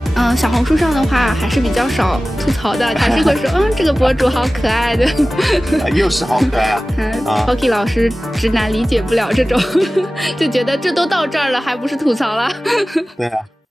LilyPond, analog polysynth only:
\new Staff \with { instrumentName = "Analog polysynth" } { \time 4/4 \key g \dorian \tempo 4 = 123 <d e' fis' a' d''>16 r8 <d e' fis' a' d''>16 r8 <d e' fis' a' d''>8. <d e' fis' a' e''>16 r8 <d e' fis' a' e''>16 <d e' fis' a' e''>16 <e' fis' a' d''>8 | <g d' g' bes' d''>16 r8 <g d' g' bes' d''>16 r8 <g d' g' bes' d''>8. <g d' g' bes' e''>16 r16 <g d' g' bes' d''>8. <d d' g' bes' e''>16 r16 | <d d' f' a' c''>16 r8 <d d' f' a' c''>16 r8 <d d' f' a' c''>8. <d d' f' a' d''>16 r16 <d d' f' a' c''>8. <g d' f' a' d''>16 r16 | <g d' g' bes' d''>16 r8 <g d' g' bes' d''>16 r8 <g d' g' bes' d''>8. <g d' g' bes' e''>16 r16 <g d' g' bes' d''>8. <d d' g' bes' e''>16 r16 |
<d e' fis' a' d''>16 r8 <d e' fis' a' d''>16 r8 <d e' fis' a' d''>8. <d e' fis' a' e''>16 r8 <d e' fis' a' e''>16 <d e' fis' a'>16 <e' fis' a' d''>8 | <d' g' bes' d''>1~ | <d' g' bes' d''>1 | }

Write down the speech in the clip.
嗯，小红书上的话还是比较少吐槽的，还是会说， 嗯，这个博主好可爱的，又是好可爱啊！嗯，Pocky 老师直男理解不了这种，就觉得这都到这儿了，还不是吐槽了？对啊。